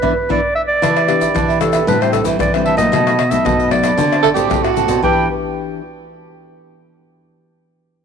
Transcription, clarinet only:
0.00 0.30 B4 medium
0.31 0.55 D5 medium
0.55 0.61 E5 medium
0.67 1.56 D5 loud
1.60 1.85 A4 medium
1.88 2.03 B4 loud
2.01 2.12 C5 medium
2.12 2.25 A4 medium
2.41 2.52 D5 medium
2.66 2.77 E5 medium
2.77 3.32 D#5 loud
3.30 3.47 E5 medium
3.46 3.71 D#5 loud
3.71 4.73 D5 medium
5.04 5.28 G5 medium

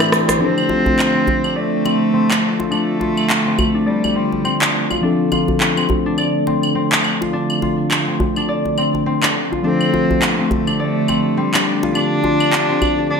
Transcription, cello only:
0.40 1.58 C4 loud
1.56 2.70 A3 medium
2.71 3.88 A3 medium
3.87 4.74 G3 medium
9.66 10.25 C4 medium
10.24 10.80 A3 medium
10.81 11.39 A3 medium
11.37 11.95 G3 medium
11.96 13.07 D4 loud
13.10 13.20 D4 medium

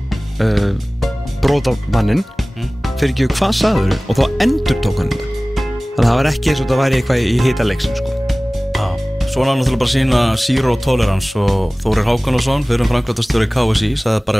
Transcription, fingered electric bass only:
0.12 0.54 G#1 loud
0.58 1.22 A#1 medium
1.27 1.47 G1 medium
1.49 2.13 G#1 medium
2.63 2.83 A#1 medium
2.85 3.27 C2 medium
3.30 3.72 A#1 medium
3.76 3.97 G1 medium
4.21 4.86 F1 loud
4.90 5.11 G1 medium
5.12 5.76 G#1 medium
6.03 6.45 A#1 medium
6.48 6.70 G#1 medium
6.94 7.36 C2 medium
7.39 7.81 G#1 medium
7.85 8.49 A#1 medium
8.54 8.74 G1 medium
8.76 9.40 G#1 medium
9.67 10.09 A#1 medium
10.12 10.34 C2 medium
10.57 11.00 A#1 medium
11.03 11.25 G1 medium
11.48 12.13 F1 loud
12.18 12.38 G1 medium
12.40 13.04 G#1 medium
13.30 13.72 A#1 medium
13.76 13.97 G#1 medium

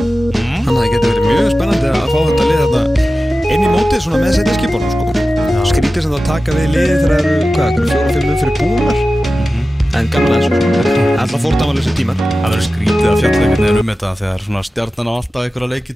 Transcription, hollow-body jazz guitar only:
1.24 1.36 E3 medium
1.24 1.36 A#3 medium
1.24 1.36 C#4 medium
2.28 2.39 E3 medium
2.28 2.39 A#3 medium
2.28 2.39 C#4 medium
3.64 3.76 F3 medium
3.64 3.76 A3 medium
3.64 3.76 D#4 medium
3.64 3.76 G#4 medium
4.46 4.66 F3 medium
4.46 4.66 A3 medium
4.46 4.66 D#4 medium
4.46 4.66 G#4 medium
4.81 5.00 G#3 medium
4.81 5.00 C#4 medium
4.81 5.00 F4 medium
5.37 5.48 F3 medium
5.37 5.48 A3 medium
5.37 5.48 D#4 soft
5.37 5.48 G#4 medium
6.17 6.37 F3 medium
6.17 6.37 G#3 soft
6.17 6.37 C#4 medium
6.51 6.70 F3 soft
6.51 6.71 G#3 medium
6.51 6.71 C#4 medium
7.88 8.07 D#3 medium
7.88 8.08 A#3 medium
7.88 8.08 C#4 soft
7.88 8.08 F#4 medium
8.77 8.88 F3 medium
8.77 8.89 G#3 medium
8.77 8.89 C#4 medium
9.24 9.44 F3 soft
9.24 9.44 G#3 medium
9.24 9.44 C#4 medium
10.15 10.26 F3 medium
10.15 10.26 G#3 medium
10.15 10.26 C#4 medium
10.62 10.81 F3 medium
10.62 10.81 G#3 medium
10.62 10.82 C#4 medium
11.50 11.62 D#3 medium
11.50 11.62 A#3 medium
11.50 11.62 C#4 medium
11.50 11.62 F#4 medium
12.18 12.63 D#3 medium
12.18 12.63 A#3 medium
12.18 12.63 C#4 medium
12.18 12.63 F#4 medium
13.33 13.53 D#3 medium
13.33 13.53 A#3 medium
13.33 13.53 C#4 medium
13.33 13.54 F#4 medium

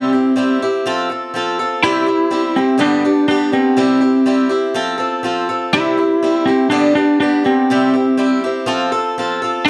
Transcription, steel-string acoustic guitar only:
0.00 0.12 C3 medium
0.00 0.13 G3 medium
0.00 0.13 C4 medium
0.00 0.12 E4 medium
0.00 0.11 G4 medium
0.12 0.35 C4 soft
0.12 0.36 E4 soft
0.12 0.37 G4 medium
0.36 0.61 G3 medium
0.36 0.61 C4 medium
0.36 0.62 E4 medium
0.36 0.61 G4 medium
0.62 0.85 C4 medium
0.62 0.86 E4 medium
0.62 0.86 G4 medium
0.86 1.10 F3 medium
0.86 1.10 C4 loud
0.86 1.10 F4 medium
0.86 1.08 A4 loud
1.10 1.34 C4 soft
1.10 1.35 F4 medium
1.10 1.34 A4 medium
1.34 1.58 F3 medium
1.34 1.59 C4 medium
1.34 1.58 F4 medium
1.34 1.58 A4 medium
1.59 1.83 C4 soft
1.59 1.84 F4 medium
1.59 1.83 A4 medium
1.83 2.07 C3 medium
1.83 2.08 G3 medium
1.83 2.07 C4 medium
1.83 2.07 E4 loud
1.83 2.05 G4 medium
2.06 2.30 C4 soft
2.06 2.31 E4 medium
2.06 2.31 G4 medium
2.31 2.56 G3 medium
2.31 2.56 C4 medium
2.31 2.56 E4 medium
2.31 2.55 G4 medium
2.56 2.78 C4 soft
2.56 2.79 E4 medium
2.56 2.78 G4 medium
2.78 3.04 G2 medium
2.78 3.04 D3 medium
2.78 3.04 G3 medium
2.78 3.04 B3 medium
2.78 3.04 D4 medium
2.78 3.03 G4 medium
3.04 3.27 G3 soft
3.04 3.27 B3 soft
3.04 3.29 D4 medium
3.04 3.29 G4 medium
3.28 3.53 G3 medium
3.28 3.52 B3 medium
3.28 3.52 D4 medium
3.28 3.51 G4 medium
3.52 3.76 G3 soft
3.52 3.77 B3 medium
3.52 3.77 D4 medium
3.52 3.77 G4 soft
3.76 4.02 C3 medium
3.76 4.02 G3 medium
3.76 4.02 C4 medium
3.76 4.00 E4 medium
3.76 3.99 G4 medium
4.01 4.25 C4 soft
4.01 4.26 E4 soft
4.01 4.26 G4 medium
4.26 4.51 G3 medium
4.26 4.50 C4 medium
4.26 4.49 E4 medium
4.26 4.48 G4 medium
4.49 4.74 C4 medium
4.49 4.75 E4 medium
4.49 4.75 G4 medium
4.74 5.00 F3 medium
4.74 4.99 C4 loud
4.74 4.98 F4 medium
4.74 4.97 A4 medium
4.98 5.23 C4 medium
4.98 5.23 F4 medium
4.98 5.23 A4 medium
5.23 5.48 F3 medium
5.23 5.49 C4 medium
5.23 5.48 F4 medium
5.23 5.48 A4 medium
5.49 5.72 C4 medium
5.49 5.73 F4 soft
5.49 5.73 A4 medium
5.73 5.98 C3 medium
5.73 5.98 G3 medium
5.73 5.98 C4 medium
5.73 5.97 E4 medium
5.73 5.96 G4 medium
5.97 6.21 C4 soft
5.97 6.23 E4 soft
5.97 6.22 G4 medium
6.23 6.47 G3 medium
6.23 6.47 C4 medium
6.23 6.47 E4 medium
6.23 6.46 G4 medium
6.47 6.71 C4 medium
6.47 6.71 E4 medium
6.47 6.71 G4 medium
6.70 6.95 G2 medium
6.70 6.96 D3 medium
6.70 6.96 G3 medium
6.70 6.95 B3 medium
6.70 6.95 D4 loud
6.70 6.94 G4 loud
6.95 7.19 G3 soft
6.95 7.21 B3 soft
6.95 7.21 D4 medium
6.95 7.20 G4 medium
7.20 7.45 G3 medium
7.20 7.44 B3 medium
7.20 7.44 D4 medium
7.20 7.43 G4 medium
7.44 7.70 G3 soft
7.44 7.70 B3 soft
7.44 7.69 D4 soft
7.44 7.69 G4 medium
7.70 7.94 C3 medium
7.70 7.95 G3 medium
7.70 7.94 C4 medium
7.70 7.94 E4 medium
7.70 7.92 G4 medium
7.93 8.17 C4 soft
7.93 8.17 E4 soft
7.93 8.18 G4 medium
8.17 8.42 G3 medium
8.17 8.43 C4 medium
8.17 8.43 E4 medium
8.17 8.43 G4 medium
8.44 8.66 C4 medium
8.44 8.67 E4 medium
8.44 8.67 G4 medium
8.66 8.91 F3 loud
8.66 8.92 C4 medium
8.66 8.92 F4 loud
8.66 8.91 A4 medium
8.92 9.17 C4 medium
8.92 9.17 F4 medium
8.92 9.16 A4 medium
9.18 9.41 F3 medium
9.18 9.42 C4 medium
9.18 9.42 F4 medium
9.18 9.41 A4 medium
9.42 9.67 C4 medium
9.42 9.67 F4 medium
9.42 9.66 A4 medium

